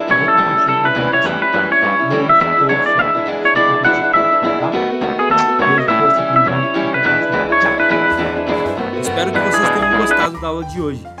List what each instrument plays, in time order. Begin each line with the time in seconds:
0.07 upright bass A1, steel-string acoustic guitar A2 E3 G3 C#4 E4, clean electric guitar C#5
0.25 steel-string acoustic guitar G3 C#4 E4, clean electric guitar A4, muted upright bass stroke
0.37 upright bass B1, steel-string acoustic guitar A2 E3 G3 C#4 E4
0.55 steel-string acoustic guitar G3 C#4 E4, muted upright bass stroke
0.66 upright bass C#2, steel-string acoustic guitar E3 G3 C#4 E4, clean electric guitar A4
0.83 steel-string acoustic guitar G3 C#4 E4, clean electric guitar B4, muted upright bass stroke
0.94 upright bass D2, steel-string acoustic guitar A2 E3 G3 C#4 E4
1.12 steel-string acoustic guitar G3 C#4 E4, clean electric guitar C#5, muted upright bass stroke
1.24 upright bass E2, steel-string acoustic guitar A2 E3 G3 C#4 E4, clean electric guitar B4
1.42 steel-string acoustic guitar G3 C#4 E4, clean electric guitar B4
1.53 upright bass F#2, steel-string acoustic guitar A2 E3 G3 C#4 E4
1.71 steel-string acoustic guitar G3 C#4 E4, clean electric guitar C#5, muted upright bass stroke
1.81 upright bass G2, steel-string acoustic guitar E3 G3 C#4 E4
1.99 steel-string acoustic guitar G3 C#4 E4, muted upright bass stroke
2.10 upright bass F#2, steel-string acoustic guitar A2 E3 G3 C#4 E4
2.28 steel-string acoustic guitar G3 C#4 E4, clean electric guitar E5, muted upright bass stroke
2.40 steel-string acoustic guitar E2 B2 E3 G#3 D4 E4, upright bass E2, clean electric guitar E5
2.56 steel-string acoustic guitar E3 G#3 D4 E4
2.69 upright bass B1, steel-string acoustic guitar E2 B2 E3 G#3 D4 E4, clean electric guitar C#5
2.86 steel-string acoustic guitar E3 G#3 D4 E4, clean electric guitar D5, muted upright bass stroke
2.97 upright bass D2, steel-string acoustic guitar E3 G#3 D4 E4, clean electric guitar E5
3.15 steel-string acoustic guitar E3 G#3 D4 E4, muted upright bass stroke
3.26 upright bass C#2, steel-string acoustic guitar E2 B2 E3 G#3 D4 E4
3.44 steel-string acoustic guitar E3 G#3 D4 E4, clean electric guitar C#5, muted upright bass stroke
3.55 upright bass B1, steel-string acoustic guitar E2 B2 E3 G#3 D4 E4, clean electric guitar D5
3.73 steel-string acoustic guitar E3 G#3 D4 E4, muted upright bass stroke
3.83 upright bass E1, steel-string acoustic guitar E2 B2 E3 G#3 D4 E4, clean electric guitar F#5
4.01 steel-string acoustic guitar E3 G#3 D4 E4, muted upright bass stroke
4.13 upright bass G#1, steel-string acoustic guitar E3 G#3 D4 E4, clean electric guitar E5
4.31 steel-string acoustic guitar E3 G#3 D4 E4, muted upright bass stroke
4.42 upright bass A#1, steel-string acoustic guitar E2 B2 E3 G#3 D4 E4
4.60 steel-string acoustic guitar E3 G#3 D4 E4, muted upright bass stroke
4.72 upright bass B1, steel-string acoustic guitar B2 D#3 A3 B3 F#4
4.90 steel-string acoustic guitar A3 B3 F#4
5.01 upright bass C#2, steel-string acoustic guitar B2 D#3 A3 B3 F#4
5.18 steel-string acoustic guitar A3 B3 F#4, clean electric guitar G#4, muted upright bass stroke
5.30 upright bass D#2, steel-string acoustic guitar D#3 A3 B3 F#4, clean electric guitar A4
5.48 steel-string acoustic guitar A3 B3 F#4
5.59 upright bass F#2, steel-string acoustic guitar B2 D#3 A3 B3 F#4, clean electric guitar C#5
5.76 steel-string acoustic guitar A3 B3 F#4, clean electric guitar D#5, muted upright bass stroke
5.87 upright bass A2, steel-string acoustic guitar A2 E3 G3 C#4 E4, clean electric guitar E5
6.05 steel-string acoustic guitar G3 C#4 E4
6.15 upright bass G2, steel-string acoustic guitar A2 E3 G3 C#4 E4
6.33 steel-string acoustic guitar G3 C#4 E4, clean electric guitar E5, muted upright bass stroke
6.44 upright bass E2, steel-string acoustic guitar E3 G3 C#4 E4, clean electric guitar C#5
6.62 steel-string acoustic guitar G3 C#4 E4
6.74 upright bass D2, steel-string acoustic guitar A2 E3 G3 C#4 E4
6.91 steel-string acoustic guitar G3 C#4 E4, clean electric guitar B4
7.03 steel-string acoustic guitar E2 B2 E3 G#3 D4 E4, upright bass E2, clean electric guitar B4
7.21 steel-string acoustic guitar E3 G#3 D4 E4, muted upright bass stroke
7.31 upright bass C#2, steel-string acoustic guitar E2 B2 E3 G#3 D4 E4
7.49 steel-string acoustic guitar E3 G#3 D4 E4, clean electric guitar C#5, muted upright bass stroke
7.60 upright bass B1, steel-string acoustic guitar E3 G#3 D4 E4
7.77 steel-string acoustic guitar E3 G#3 D4 E4, clean electric guitar B4, muted upright bass stroke
7.89 upright bass A1, steel-string acoustic guitar E2 B2 E3 G#3 D4 E4, clean electric guitar B4
8.06 steel-string acoustic guitar E3 G#3 D4 E4
8.17 upright bass G#1, steel-string acoustic guitar E2 B2 E3 G#3 D4 E4
8.35 steel-string acoustic guitar E3 G#3 D4 E4, muted upright bass stroke
8.47 upright bass A1, steel-string acoustic guitar E2 B2 E3 G#3 D4 E4
8.65 steel-string acoustic guitar E3 G#3 D4 E4
8.75 upright bass B1, steel-string acoustic guitar D#3 A3 B3 F#4
8.93 steel-string acoustic guitar A3 B3 F#4, muted upright bass stroke
9.04 upright bass D#2, steel-string acoustic guitar B2 D#3 A3 B3 F#4
9.22 steel-string acoustic guitar A3 B3 F#4, muted upright bass stroke
9.33 steel-string acoustic guitar E2 B2 E3 G#3 D4 E4, upright bass E2, clean electric guitar B4
9.51 steel-string acoustic guitar E3 G#3 D4 E4, clean electric guitar G#4, muted upright bass stroke
9.62 steel-string acoustic guitar E2 B2 E3 G#3 D4 E4, upright bass B2
9.79 steel-string acoustic guitar E3 G#3 D4 E4, clean electric guitar G#4, muted upright bass stroke
9.91 upright bass G#2, steel-string acoustic guitar E3 G#3 D4 E4
10.08 steel-string acoustic guitar E3 G#3 D4 E4, clean electric guitar B4, muted upright bass stroke
10.19 steel-string acoustic guitar E2 B2 E3 G#3 D4 E4, upright bass F#2